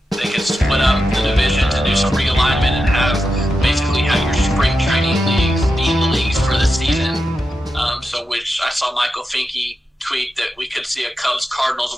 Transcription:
0.11 snare
0.24 snare
0.38 snare
0.49 snare
0.61 D1 D2, kick, floor tom
0.86 G1 G2, kick, floor tom
0.99 floor tom
1.11 A1 A2, snare
1.24 mid tom
1.36 G1 G2, kick, floor tom
1.49 floor tom
1.61 D1 D2, kick, floor tom
1.86 G1 G2, floor tom
2.10 D1 D2, snare, mid tom
2.24 floor tom
2.35 D1 D2, kick, floor tom
2.49 floor tom, mid tom
2.61 kick, floor tom
2.87 G1 G2, kick, floor tom
3.00 floor tom
3.14 snare
3.25 mid tom
3.38 floor tom
3.50 floor tom
3.62 D2 D3, kick, floor tom
3.89 floor tom
4.12 D1 D2, snare, mid tom
4.26 floor tom
4.38 G1 G2, kick, floor tom, mid tom
4.51 floor tom, mid tom
4.62 C2 C3, kick, floor tom
4.87 E2 E3, floor tom
5.00 floor tom
5.12 G2 G3, snare
5.26 mid tom
5.37 E2 E3, kick, floor tom
5.50 floor tom
5.62 C2 C3, kick, floor tom
5.87 E2 E3, floor tom
6.12 C2 C3, snare, mid tom
6.25 floor tom
6.36 C2 C3, kick, floor tom
6.51 floor tom, mid tom
6.63 kick, floor tom
6.88 E2 E3, kick, floor tom
7.01 floor tom
7.14 snare
7.27 mid tom
7.37 D2 D3, kick, floor tom
7.52 floor tom
7.65 snare
7.77 kick
7.88 C2 C3
8.02 snare
8.12 E2 E3, mid tom
8.38 C2 C3, floor tom
8.54 snare

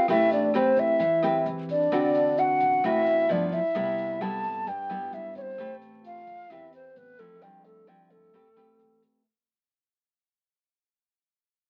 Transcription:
0.08 A1 A3 C4 E4 G4 B4 E5, kick, cross-stick, closed hi-hat
0.31 D4 D5, closed hi-hat
0.54 C4 G4 B4 C5, cross-stick, closed hi-hat
0.77 E2 E4 E5, kick, closed hi-hat
0.99 E2 E3, kick, closed hi-hat
1.23 C4 G4 B4, cross-stick, closed hi-hat
1.46 E2, closed hi-hat
1.69 D4 D5, kick, closed hi-hat
1.92 D2 D3 C4 F#4 B4, kick, cross-stick, closed hi-hat
2.15 closed hi-hat
2.38 F#4 F#5, closed hi-hat
2.60 A1, kick, closed hi-hat
2.84 A1 A2 C4 E4 F#4 B4 E5, kick, cross-stick, closed hi-hat
3.06 closed hi-hat
3.29 G1 F3 B3 D4 E4 D5, closed hi-hat
3.52 E4 E5, closed hi-hat
3.75 C2 C3 G3 B3 E4, kick, cross-stick, closed hi-hat
3.98 closed hi-hat
4.21 G3 B3 E4 A4 A5, cross-stick, closed hi-hat
4.44 G2, kick, closed hi-hat
4.67 G2 G4 G5, kick, closed hi-hat
4.90 G3 B3 E4, cross-stick, closed hi-hat
5.12 G2 E4 E5, closed hi-hat
5.35 C4 C#5, kick, closed hi-hat
5.41 C5
5.58 A1 A3 C4 G4 B4, kick, cross-stick, closed hi-hat
5.82 closed hi-hat
6.03 F4 F5, closed hi-hat
6.27 E2, kick, closed hi-hat
6.49 E2 E3 C4 E4 G4 B4 E5, kick, cross-stick, closed hi-hat
6.71 C4 C5, closed hi-hat
6.94 A1 B3 B4, closed hi-hat
7.17 F3 A3 C4 E4 A4, closed hi-hat
7.39 G1 G2 G3 G5, kick, cross-stick, closed hi-hat
7.62 A3 A4, closed hi-hat
7.85 F3 G3 C4 E4 G5, cross-stick, closed hi-hat
8.09 D2 A3 A4, kick, closed hi-hat
8.34 A1 A3 C4 G4 B4, kick, closed hi-hat
8.56 C4 G4 B4, cross-stick, closed hi-hat
8.79 E2, closed hi-hat
9.03 kick, closed hi-hat

